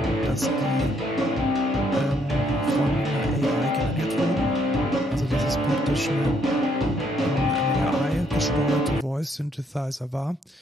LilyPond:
<<
  \new Staff \with { instrumentName = "Overdriven electric guitar" } { \clef bass \time 4/4 \key d \major \tempo 4 = 160 <a, e a>8 <a, e>8 <d a d'>8 <c g c'>8 <a, e>8 <a, e a>4 <c g c'>8~ | <c g c'>8 <g, d g>8 r4 <d a d'>4. <a, e a>8 | <a, e a>8 <a, e>8 <d a d'>8 <c g c'>8 <a, e>8 <a, e a>4 <c g c'>8~ | <c g c'>8 <g, d g>8 r4 <d a d'>4. <a, e a>8 |
<a, e a>8 <a, e>8 <d a d'>8 <c g c'>8 <a, e>8 <a, e a>4 <c g c'>8~ | <c g c'>8 <g, d g>8 r4 <d a d'>4. <a, e a>8 | }
  \new DrumStaff \with { instrumentName = "Drums" } \drummode { \time 4/4 <bd cymr>8 <bd cymr>8 <cymr sn>8 cymr8 <bd cymr>8 cymr8 <cymr sn>8 <bd cymr>8 | cymr8 <bd cymr>8 <cymr sn>8 <bd cymr>8 <bd cymr>8 <bd cymr>8 <cymr sn>8 <bd cymr>8 | cymr8 <bd cymr>8 <cymr sn>8 cymr8 <bd cymr>8 cymr8 <cymr sn>8 <bd cymr>8 | cymr8 <bd cymr>8 <cymr sn>8 <bd cymr>8 <bd cymr>8 <bd cymr>8 <cymr sn>8 <bd cymr>8 |
cymr8 <bd cymr>8 <cymr sn>8 cymr8 <bd cymr>8 cymr8 <cymr sn>8 <bd cymr>8 | cymr8 <bd cymr>8 <cymr sn>8 <bd cymr>8 <bd cymr>8 <bd cymr>8 <cymr sn>8 <bd cymr>8 | }
>>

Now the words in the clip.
dass die ähm, von einer AI generiert wurden. Also dass es praktisch eine ein, ein AI-gesteuerte Voice Synthesizer war,